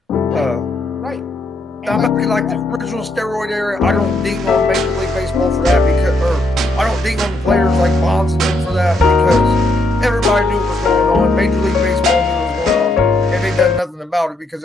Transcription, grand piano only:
0.09 F2 C3 G3 E4
0.14 A4
1.90 C2
1.94 C3 E3
1.99 D4 A#4
3.79 G3 A3 C4 E4
4.47 G4 A4 E5
5.34 C4 D4 F4
5.69 G4 A4 D5
7.45 F#3 A#3 C#4
7.51 F#4 A#4 C#5 F5
9.01 D#4 F#4 A#4
9.25 F#3 A#3
9.32 C4 D#4
10.25 G#4
10.85 D#4 F4 A#4
11.13 F3 G#3 A#3
11.19 D#4
11.75 C#5
12.06 F5
12.66 G#3 C#4 D#5
12.96 F4 A#4 C#5
13.59 C5

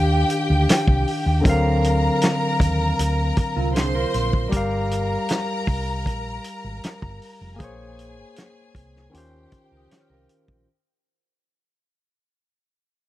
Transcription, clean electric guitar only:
3.56 C4 F4
3.75 D4 G#4
3.95 F4 A#4
9.72 F4 A#4
9.91 G4 C#5
10.10 F4 A#4

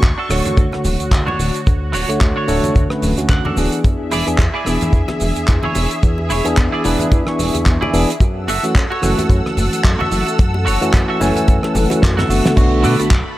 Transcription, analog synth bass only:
0.03 D2
0.30 D1
0.57 D2
0.85 D1
1.00 D2
1.11 D2
1.39 D1
1.67 D2
1.93 D1
2.09 D2
2.21 D2
2.49 D1
2.76 D2
3.03 D1
3.18 D2
3.29 D2
3.57 D1
3.84 E2
4.12 E1
4.28 E2
4.39 E2
4.67 E1
4.93 E2
5.21 E1
5.37 E2
5.49 E2
5.76 E1
6.03 E2
6.30 E1
6.46 E2
6.58 E2
6.85 E1
7.12 E2
7.39 E1
7.55 E2
7.66 E2
7.94 E1
8.20 F#2
8.47 F#1
8.63 F#2
8.75 F#2
9.03 F#1
9.29 F#2
9.57 F#1
9.73 F#2
9.84 F#2
10.12 F#1
10.39 F#2
10.67 F#1
10.82 F#2
10.94 F#2
11.21 F#1
11.48 F#2
11.75 F#1
11.91 F#2
12.03 F#2
12.29 F#1
12.57 B1
12.85 B2
13.00 B1
13.11 B1

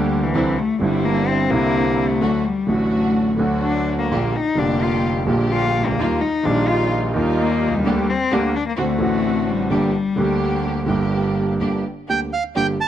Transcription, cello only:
Already playing: G3
0.24 E3
0.58 A3
0.82 G3
1.05 A#3
1.28 C4
1.51 A#3
2.09 A3
2.45 G3
2.69 A3
3.63 D4
3.99 A#3
4.36 D#4
4.58 D4
4.83 F4
5.53 F4
5.87 A#3
6.21 D#4
6.46 D4
6.68 F4
7.39 A#3
7.74 G3
8.10 C4
8.33 A#3
8.56 D4
8.68 A#3
8.79 A3
9.50 G3

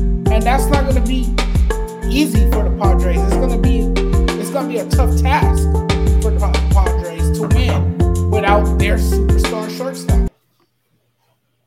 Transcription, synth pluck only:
3.64 C4
3.96 G4
4.13 F4
4.28 F4
4.61 D4
8.80 F4
9.12 G4
9.29 F4

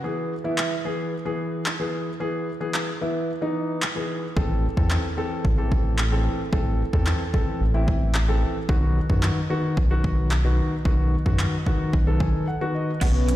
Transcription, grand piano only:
0.04 E3 B3 G#4
0.44 E3 B3 E4
0.85 E3 B3 G#4
1.25 E3 B3 G#4
1.80 E3 B3 G#4
2.20 E3 B3 G#4
2.60 E3 B3 G#4
3.01 E3 B3 E4
3.42 E3 B3 D#4
3.96 E3 B3 G#4
4.36 E3 C4 A4
4.77 E3 C4 A4
5.17 E3 C4 A4
5.58 E3 C4 A4
6.12 E3 C4 A4
6.52 E3 C4 A4
6.93 E3 C4 A4
7.34 E3 C4 A4
7.74 E3 C4 E4
8.28 E3 C4 A4
8.69 D#3 B3 F#4
9.09 D#3 B3 F#4
9.50 D#3 B3 F#4
9.90 D#3 B3 F#4
10.44 D#3 B3 F#4
10.85 D#3 B3 F#4
11.26 D#3 B3 F#4
11.66 D#3 B3 F#4
12.07 D#3 B3 A4
12.21 G#5
12.48 F#5
12.61 D#3 B3 F#4
12.75 D#5
13.01 C#3 B3 F#4

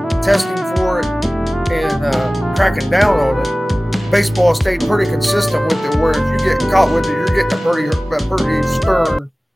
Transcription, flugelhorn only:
0.04 E4
0.34 F#4
0.63 E4
0.93 D4
1.23 E4
1.53 F4
1.82 G4
2.12 G#4
2.42 F4
3.02 A4
3.32 B4
5.27 D5
5.50 C5
5.70 A4
6.16 C5
6.61 B4
6.85 B4
8.40 C5
8.84 E5
9.08 C5

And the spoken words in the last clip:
testing for it and uh, cracking down on it. Baseball stayed pretty consistent with it, where if you get caught with it, you're getting a pretty a pretty stern